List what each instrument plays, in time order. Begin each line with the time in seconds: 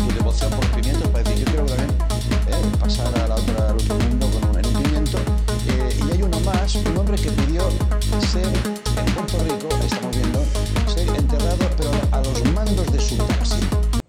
0.00 fm bass F#1
0.10 snare, closed hi-hat, tambourine
0.20 synth arpeggio sound G#3, kick, closed hi-hat, tambourine
0.31 closed hi-hat
0.41 fm bass G#1, synth arpeggio sound E4, open hi-hat, ride, tambourine
0.52 fm bass G#1, synth arpeggio sound G#3, closed hi-hat, tambourine
0.62 kick, snare, closed hi-hat
0.73 synth arpeggio sound G#3, closed hi-hat
0.83 fm bass G#1, open hi-hat, ride, tambourine
0.94 synth arpeggio sound E4, closed hi-hat, tambourine
1.04 synth arpeggio sound G#3, kick, closed hi-hat, tambourine
1.15 closed hi-hat
1.26 fm bass G#1, synth arpeggio sound G#3, open hi-hat, ride, tambourine
1.36 closed hi-hat, tambourine
1.47 synth arpeggio sound E4, kick, snare, closed hi-hat, tambourine
1.57 synth arpeggio sound G#3, closed hi-hat
1.68 fm bass A#1, open hi-hat, ride, tambourine
1.79 synth arpeggio sound G#3, snare, closed hi-hat, tambourine
1.89 kick, closed hi-hat, tambourine
2.00 synth arpeggio sound E4, closed hi-hat
2.10 fm bass A#1, synth arpeggio sound G#3, open hi-hat, ride, tambourine
2.21 fm bass A#1, closed hi-hat, tambourine
2.31 synth arpeggio sound G#3, kick, snare, closed hi-hat
2.42 closed hi-hat
2.52 fm bass G#1, synth arpeggio sound E4, open hi-hat, ride, tambourine
2.63 synth arpeggio sound G#3, closed hi-hat, tambourine
2.73 kick, closed hi-hat, tambourine
2.84 synth arpeggio sound G#3, closed hi-hat
2.95 fm bass A#1, open hi-hat, ride, tambourine
3.06 synth arpeggio sound B3, closed hi-hat, tambourine
3.16 synth arpeggio sound D#4, kick, snare, closed hi-hat
3.27 closed hi-hat
3.37 fm bass F#1, synth arpeggio sound G#3, open hi-hat, ride, tambourine
3.48 synth arpeggio sound A#3, snare, closed hi-hat, tambourine
3.58 synth arpeggio sound G#3, kick, closed hi-hat, tambourine
3.69 synth arpeggio sound G#3, closed hi-hat
3.79 fm bass G#1, open hi-hat, ride, tambourine
3.90 fm bass G#1, synth arpeggio sound G#3, closed hi-hat, tambourine
4.00 kick, snare, closed hi-hat
4.11 synth arpeggio sound G#3, closed hi-hat
4.21 fm bass G#1, synth arpeggio sound G#3, open hi-hat, ride, tambourine
4.32 closed hi-hat, tambourine
4.42 synth arpeggio sound G#3, kick, closed hi-hat, tambourine
4.53 closed hi-hat
4.64 fm bass G#1, synth arpeggio sound G#3, open hi-hat, ride, tambourine
4.74 synth arpeggio sound G#3, closed hi-hat, tambourine
4.85 kick, snare, closed hi-hat
4.96 synth arpeggio sound G#3, closed hi-hat
5.06 fm bass A#1, open hi-hat, ride, tambourine
5.17 synth arpeggio sound G#3, snare, closed hi-hat, tambourine
5.27 synth arpeggio sound G#3, kick, closed hi-hat, tambourine
5.38 closed hi-hat
5.48 fm bass A#1, synth arpeggio sound G#3, open hi-hat, ride, tambourine
5.59 fm bass A#1, closed hi-hat, tambourine
5.69 synth arpeggio sound G#3, kick, snare, closed hi-hat
5.80 synth arpeggio sound G#3, closed hi-hat
5.90 fm bass G#1, open hi-hat, ride, tambourine
6.01 synth arpeggio sound G#3, closed hi-hat, tambourine
6.11 kick, closed hi-hat, tambourine
6.22 synth arpeggio sound G#3, closed hi-hat
6.32 fm bass A#1, synth arpeggio sound G#3, open hi-hat, ride, tambourine
6.44 closed hi-hat, tambourine
6.54 synth arpeggio sound G#3, kick, snare, closed hi-hat
6.65 closed hi-hat
6.75 fm bass F#1, synth arpeggio sound G#3, open hi-hat, ride, tambourine
6.86 synth arpeggio sound G#3, snare, closed hi-hat, tambourine
6.96 kick, closed hi-hat, tambourine
7.07 synth arpeggio sound G#3, closed hi-hat
7.17 fm bass G#1, open hi-hat, ride, tambourine
7.28 fm bass G#1, synth arpeggio sound G#3, closed hi-hat, tambourine
7.38 synth arpeggio sound G#3, kick, snare, closed hi-hat
7.49 closed hi-hat
7.59 fm bass G#1, synth arpeggio sound G#3, open hi-hat, ride, tambourine
7.70 closed hi-hat, tambourine
7.80 synth arpeggio sound G#3, kick, closed hi-hat, tambourine
7.91 synth arpeggio sound G#3, closed hi-hat
8.01 fm bass G#1, open hi-hat, ride, tambourine
8.12 synth arpeggio sound G#3, closed hi-hat, tambourine
8.23 kick, snare, closed hi-hat, tambourine
8.33 synth arpeggio sound G#3, closed hi-hat
8.44 fm bass A#1, synth arpeggio sound G#3, open hi-hat, ride, tambourine
8.55 snare, closed hi-hat, tambourine
8.65 synth arpeggio sound G#3, closed hi-hat, tambourine
8.76 closed hi-hat
8.86 fm bass A#1, synth arpeggio sound G#3, open hi-hat, ride, tambourine
8.97 fm bass A#1, synth arpeggio sound G#3, closed hi-hat, tambourine
9.07 snare, closed hi-hat, tambourine
9.18 synth arpeggio sound G#3, closed hi-hat
9.28 fm bass G#1, open hi-hat, ride, tambourine
9.39 synth arpeggio sound G#3, closed hi-hat, tambourine
9.49 synth arpeggio sound G#3, closed hi-hat, tambourine
9.60 closed hi-hat
9.70 fm bass A#1, synth arpeggio sound G#4, open hi-hat, ride, tambourine
9.82 closed hi-hat, tambourine
9.92 synth arpeggio sound G#4, snare, closed hi-hat, tambourine
10.03 synth arpeggio sound F#3, closed hi-hat
10.13 fm bass G#1, open hi-hat, ride, tambourine
10.24 synth arpeggio sound D#4, snare, closed hi-hat, tambourine
10.34 synth arpeggio sound G#3, kick, closed hi-hat, tambourine, crash
10.45 closed hi-hat
10.55 fm bass G#1, synth arpeggio sound G#3, open hi-hat, ride, tambourine
10.66 fm bass G#1, closed hi-hat, tambourine
10.76 synth arpeggio sound A#3, kick, snare, closed hi-hat, tambourine
10.87 synth arpeggio sound G#3, closed hi-hat
10.97 fm bass G#1, open hi-hat, ride, tambourine
11.08 synth arpeggio sound G#3, closed hi-hat, tambourine
11.18 kick, closed hi-hat, tambourine
11.29 synth arpeggio sound A#3, closed hi-hat
11.40 fm bass G#1, synth arpeggio sound G#3, open hi-hat, ride, tambourine
11.51 closed hi-hat, tambourine
11.61 synth arpeggio sound G#3, kick, snare, closed hi-hat
11.72 closed hi-hat
11.82 fm bass A#1, synth arpeggio sound A#3, open hi-hat, ride, tambourine
11.93 synth arpeggio sound G#3, snare, closed hi-hat, tambourine
12.03 kick, closed hi-hat, tambourine
12.14 synth arpeggio sound G#3, closed hi-hat
12.24 fm bass A#1, open hi-hat, ride, tambourine
12.35 fm bass A#1, synth arpeggio sound A#3, closed hi-hat, tambourine
12.45 synth arpeggio sound G#3, kick, snare, closed hi-hat
12.56 closed hi-hat
12.66 fm bass G#1, synth arpeggio sound G#3, open hi-hat, ride, tambourine
12.77 closed hi-hat, tambourine
12.88 synth arpeggio sound A#3, kick, closed hi-hat, tambourine
12.98 synth arpeggio sound G#3, closed hi-hat
13.09 fm bass A#1, open hi-hat, ride, tambourine
13.20 synth arpeggio sound G#3, closed hi-hat, tambourine
13.30 kick, snare, closed hi-hat
13.41 synth arpeggio sound A#3, closed hi-hat
13.51 fm bass F#1, synth arpeggio sound G#3, open hi-hat, ride, tambourine
13.62 snare, closed hi-hat, tambourine
13.72 synth arpeggio sound G#3, kick, closed hi-hat, tambourine
13.83 closed hi-hat
13.93 fm bass G#1, synth arpeggio sound A#3, open hi-hat, ride, tambourine